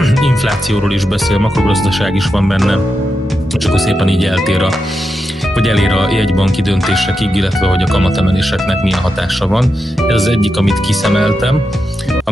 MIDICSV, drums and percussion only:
0, 0, Header, 1, 2, 480
1, 0, Start_track
1, 0, Key_signature, 5, "minor"
1, 0, Tempo, 701754
1, 1067, Time_signature, 6, 3, 24, 8
1, 8348, End_track
2, 0, Start_track
2, 0, Title_t, "Drums"
2, 112, Note_on_c, 9, 42, 70
2, 181, Note_off_c, 9, 42, 0
2, 336, Note_on_c, 9, 42, 66
2, 358, Note_on_c, 9, 39, 107
2, 404, Note_off_c, 9, 42, 0
2, 426, Note_off_c, 9, 39, 0
2, 820, Note_on_c, 9, 42, 71
2, 832, Note_on_c, 9, 36, 82
2, 888, Note_off_c, 9, 42, 0
2, 901, Note_off_c, 9, 36, 0
2, 1060, Note_on_c, 9, 42, 72
2, 1064, Note_on_c, 9, 36, 111
2, 1128, Note_off_c, 9, 42, 0
2, 1133, Note_off_c, 9, 36, 0
2, 1541, Note_on_c, 9, 36, 92
2, 1550, Note_on_c, 9, 42, 65
2, 1610, Note_off_c, 9, 36, 0
2, 1619, Note_off_c, 9, 42, 0
2, 1773, Note_on_c, 9, 42, 64
2, 1794, Note_on_c, 9, 39, 110
2, 1841, Note_off_c, 9, 42, 0
2, 1863, Note_off_c, 9, 39, 0
2, 2257, Note_on_c, 9, 42, 73
2, 2271, Note_on_c, 9, 36, 83
2, 2326, Note_off_c, 9, 42, 0
2, 2339, Note_off_c, 9, 36, 0
2, 2501, Note_on_c, 9, 42, 72
2, 2503, Note_on_c, 9, 36, 112
2, 2569, Note_off_c, 9, 42, 0
2, 2572, Note_off_c, 9, 36, 0
2, 2991, Note_on_c, 9, 42, 73
2, 3059, Note_off_c, 9, 42, 0
2, 3215, Note_on_c, 9, 42, 61
2, 3237, Note_on_c, 9, 39, 114
2, 3284, Note_off_c, 9, 42, 0
2, 3305, Note_off_c, 9, 39, 0
2, 3702, Note_on_c, 9, 42, 69
2, 3713, Note_on_c, 9, 36, 85
2, 3770, Note_off_c, 9, 42, 0
2, 3781, Note_off_c, 9, 36, 0
2, 3946, Note_on_c, 9, 36, 116
2, 3946, Note_on_c, 9, 42, 71
2, 4014, Note_off_c, 9, 36, 0
2, 4015, Note_off_c, 9, 42, 0
2, 4431, Note_on_c, 9, 42, 69
2, 4499, Note_off_c, 9, 42, 0
2, 4655, Note_on_c, 9, 42, 68
2, 4677, Note_on_c, 9, 39, 100
2, 4724, Note_off_c, 9, 42, 0
2, 4745, Note_off_c, 9, 39, 0
2, 5141, Note_on_c, 9, 42, 71
2, 5153, Note_on_c, 9, 36, 89
2, 5209, Note_off_c, 9, 42, 0
2, 5221, Note_off_c, 9, 36, 0
2, 5385, Note_on_c, 9, 36, 107
2, 5385, Note_on_c, 9, 42, 68
2, 5453, Note_off_c, 9, 36, 0
2, 5453, Note_off_c, 9, 42, 0
2, 5873, Note_on_c, 9, 42, 66
2, 5942, Note_off_c, 9, 42, 0
2, 6094, Note_on_c, 9, 42, 62
2, 6116, Note_on_c, 9, 39, 104
2, 6162, Note_off_c, 9, 42, 0
2, 6184, Note_off_c, 9, 39, 0
2, 6580, Note_on_c, 9, 42, 68
2, 6593, Note_on_c, 9, 36, 91
2, 6648, Note_off_c, 9, 42, 0
2, 6661, Note_off_c, 9, 36, 0
2, 6825, Note_on_c, 9, 42, 70
2, 6826, Note_on_c, 9, 36, 119
2, 6894, Note_off_c, 9, 42, 0
2, 6895, Note_off_c, 9, 36, 0
2, 7303, Note_on_c, 9, 36, 96
2, 7314, Note_on_c, 9, 42, 68
2, 7372, Note_off_c, 9, 36, 0
2, 7383, Note_off_c, 9, 42, 0
2, 7541, Note_on_c, 9, 42, 67
2, 7562, Note_on_c, 9, 39, 105
2, 7609, Note_off_c, 9, 42, 0
2, 7631, Note_off_c, 9, 39, 0
2, 8023, Note_on_c, 9, 42, 71
2, 8034, Note_on_c, 9, 36, 90
2, 8091, Note_off_c, 9, 42, 0
2, 8102, Note_off_c, 9, 36, 0
2, 8267, Note_on_c, 9, 36, 110
2, 8269, Note_on_c, 9, 42, 68
2, 8335, Note_off_c, 9, 36, 0
2, 8337, Note_off_c, 9, 42, 0
2, 8348, End_track
0, 0, End_of_file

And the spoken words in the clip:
inflációról is beszél, makrogazdaság is van benne, és akkor szépen így eltér a, vagy elér a jegybanki döntésekig, illetve hogy a kamatemeléseknek milyen hatása van. Ez az egyik, amit kiszemeltem. A